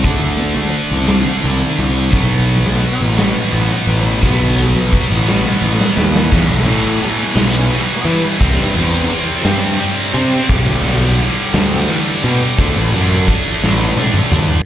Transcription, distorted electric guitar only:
X:1
M:6/8
L:1/8
Q:3/8=57
K:Em
V:1 name="Distorted electric guitar" clef=bass
[D,A,D]3 [D,A,D]3 | [B,,F,B,]3 [B,,F,B,]3 | [B,,F,B,]3 [B,,F,B,]3 | [E,,B,,E,] [E,,B,,E,] [E,,B,,E,] [E,,B,,E,] [E,,B,,E,] [E,,B,,E,] |
[C,G,C] [C,G,C] [C,G,C] [C,G,C] [C,G,C] [C,G,C] | [G,,D,G,] [G,,D,G,] [G,,D,G,] [G,,D,G,] [G,,D,G,] [G,,D,G,] | [D,A,D] [D,A,D] [D,A,D] [D,A,D] [D,A,D] [D,A,D] |]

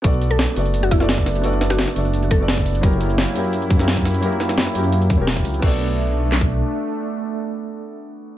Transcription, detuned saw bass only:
X:1
M:4/4
L:1/16
Q:1/4=172
K:Bm
V:1 name="Detuned saw bass" clef=bass
B,,,4- B,,, z F,,,8- F,,,2- | F,,,4- F,,, z F,,,8- F,,,2 | F,,,4- F,,, z F,,8- F,,2- | F,,4- F,, z F,,4- F,, E,,,3 C,,2 |
B,,,12 z4 | z16 |]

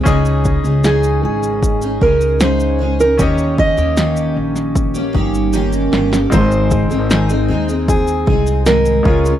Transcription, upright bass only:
X:1
M:4/4
L:1/16
Q:1/4=77
K:Ab
V:1 name="Upright bass" clef=bass
D,,3 D,,3 A,,,4 D,,6 | E,,3 E,,3 B,,,4 G,,,4 G,,,2 | A,,,3 A,,,3 E,,4 C,,4 D,,2 |]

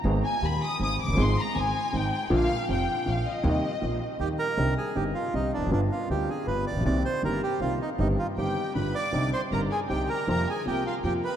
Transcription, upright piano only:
X:1
M:3/4
L:1/16
Q:1/4=158
K:Eb
V:1 name="Upright piano" clef=bass
[A,,,A,,E,A,_CA]2 z2 [E,,,E,,]2 z2 [A,,,A,,]2 z/2 F,,,/2 _G,,,/2 =G,,,/2 | [A,,,A,,F,A,CA]2 z2 [A,,,A,,]2 z2 [A,,,A,,]2 z2 | [B,,,B,,D,F,B,F]2 z2 [F,,,F,,]2 z2 [B,,,B,,]2 z2 | [E,,C,E,G,B,E]2 z2 [B,,,B,,]2 z2 [E,,E,]2 z2 |
[K:Cm] [C,,C,D,G,CE]2 z2 [G,,,G,,D,G,CE]2 z2 [C,,C,D,G,CE]2 z/2 =E,,/2 F,,/2 ^F,,/2 | [G,,,G,,D,G,=B,F]2 z2 [D,,D,G,B,F]2 z2 [G,,,G,,D,G,B,F]2 z/2 =A,,,/2 _B,,,/2 =B,,,/2 | [C,,C,E,B,CG]2 z2 [G,,,G,,E,B,CG]2 z2 [C,,C,E,B,CG]2 z2 | [G,,,G,,E,G,CG]2 z2 [G,,,G,,E,G,CG]2 z2 [G,,,G,,D,G,=B,F]2 z2 |
[C,,C,D,G,CE]2 z2 [G,,,G,,D,G,CE]2 z2 [C,,C,D,G,CE]2 z2 | [F,,C,F,B,F]2 z2 [C,,C,F,B,F]2 z2 [F,,C,F,B,F]2 z2 |]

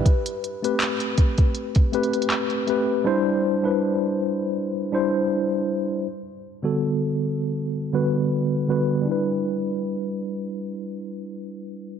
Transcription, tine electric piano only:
X:1
M:4/4
L:1/16
Q:"Swing 16ths" 1/4=80
K:Em
V:1 name="Tine electric piano"
[GB] z2 [A,CGB]6 z [A,CGB]3 z [A,CGB]2 | [G,DEc]3 [G,DEB]6 z [G,DEc]6 | z3 [D,G,B,FA]6 z [D,G,B,FB]3 z [D,G,B,FB]2 | [G,DEB]16 |]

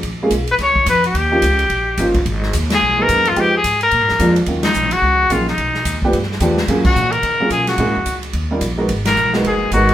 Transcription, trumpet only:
X:1
M:4/4
L:1/8
Q:"Swing" 1/4=217
K:Ebm
V:1 name="Trumpet"
z3 c d2 c =G- | =G6- G z | z3 A2 B2 F | =G A2 B4 z |
z E2 G3 F E- | E3 z4 z | z G2 B3 A G- | G3 z4 z |
z B2 z A2 G2 |]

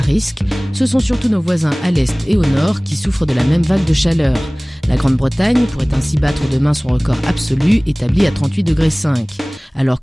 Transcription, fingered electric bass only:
X:1
M:4/4
L:1/16
Q:"Swing 16ths" 1/4=125
K:Cmix
V:1 name="Fingered electric bass" clef=bass
A,,,2 z G,,12- G,, | z A,,, z G,,8 z D,,4- | D,,6- D,, z A,,,6- A,,, z | D,,8- D,, z A,,,6- |
A,,,2 z G,,12- G,, |]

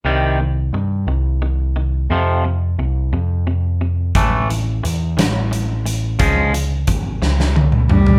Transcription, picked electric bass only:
X:1
M:6/8
L:1/8
Q:3/8=59
K:Fmix
V:1 name="Picked electric bass" clef=bass
C,,2 G,, C,,3 | F,,2 C,, F,,3 | A,,,2 =E,, A,,,3 | _D,,2 _A,,, D,,3 |]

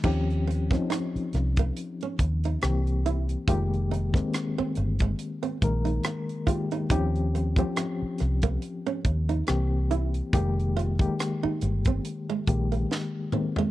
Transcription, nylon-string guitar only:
X:1
M:4/4
L:1/16
Q:"Swing 16ths" 1/4=70
K:Fm
V:1 name="Nylon-string guitar"
E z2 C E z2 B, z D z E z2 =E z | F z E z2 C z A, z C z E z2 F E | E z2 C E z2 B, z D z E z2 =E z | A z F z2 E z C z A, z B, z2 C A, |]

